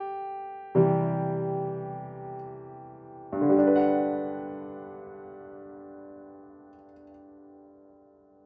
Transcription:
0.00 2.34 G4 medium
0.75 3.50 C3 soft
0.75 3.50 E3 soft
0.75 3.48 G3 soft
3.33 6.67 G2 soft
3.41 6.76 D3 soft
3.49 6.84 G3 soft
3.58 6.93 D4 soft
3.67 7.01 B4 soft
3.76 7.10 F#5 soft

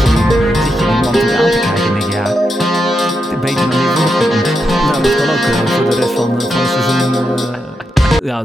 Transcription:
0.00 0.12 G#3 medium
0.00 0.12 C4 medium
0.00 0.12 G4 medium
0.00 0.15 A#4 medium
0.06 0.12 D#3 medium
0.06 kick medium
0.06 tambourine medium
0.16 0.29 F3 medium
0.16 7.44 G#3 medium
0.16 7.44 C4 medium
0.16 7.44 F4 medium
0.16 7.44 C5 medium
0.16 tambourine soft
0.16 impact medium
0.30 0.34 A#3 medium
0.30 0.79 A#4 medium
0.30 tambourine soft
0.41 0.49 G#3 medium
0.55 0.61 D#3 medium
0.55 tambourine medium
0.65 tambourine soft
0.79 0.88 F3 medium
0.79 tambourine soft
0.89 0.98 F3 medium
1.03 tambourine medium
1.14 1.62 A#3 medium
1.14 1.33 G#4 medium
1.14 tambourine soft
1.28 tambourine soft
1.38 1.58 A#4 medium
1.52 tambourine medium
1.62 1.68 F3 medium
1.62 tambourine soft
1.76 1.86 F3 medium
1.76 tambourine soft
2.01 tambourine medium
2.12 tambourine medium
2.25 2.32 D#5 medium
2.25 tambourine soft
2.36 2.45 D#5 medium
2.50 tambourine medium
2.60 3.08 F3 medium
2.60 tambourine soft
2.74 tambourine soft
2.99 tambourine medium
3.09 tambourine soft
3.23 tambourine soft
3.47 tambourine medium
3.57 3.63 F3 medium
3.57 tambourine soft
3.71 3.95 F3 medium
3.71 tambourine soft
3.96 4.03 D#3 medium
3.96 tambourine medium
4.06 4.19 F3 loud
4.06 tambourine medium
4.20 4.24 A#3 medium
4.20 4.69 A#4 medium
4.20 tambourine soft
4.31 4.40 G#3 medium
4.45 4.51 D#3 medium
4.45 tambourine medium
4.55 tambourine soft
4.69 4.78 F3 medium
4.69 tambourine soft
4.80 4.88 F3 medium
4.94 tambourine medium
5.04 5.52 A#3 medium
5.04 5.24 G#4 medium
5.04 tambourine soft
5.18 tambourine soft
5.43 tambourine medium
5.53 5.58 F3 medium
5.53 tambourine soft
5.67 5.77 F3 loud
5.67 tambourine soft
5.78 5.97 G#4 medium
5.91 tambourine medium
6.02 6.11 A#4 medium
6.02 tambourine soft
6.16 6.22 A#4 medium
6.16 tambourine soft
6.40 tambourine medium
6.51 6.98 F3 medium
6.51 tambourine soft
6.65 tambourine soft
6.89 tambourine medium
7.00 tambourine soft
7.14 tambourine soft
7.38 tambourine medium
7.97 8.07 F1 loud
7.97 8.09 F3 loud
7.97 8.19 G#3 medium
7.97 8.19 C4 medium
7.97 8.19 F4 medium
7.97 8.19 C5 medium
7.97 kick loud
7.97 ride medium
7.97 tambourine medium
7.97 impact medium
8.11 8.15 A#3 medium
8.11 8.19 A#4 medium
8.11 snare medium
8.11 tambourine soft

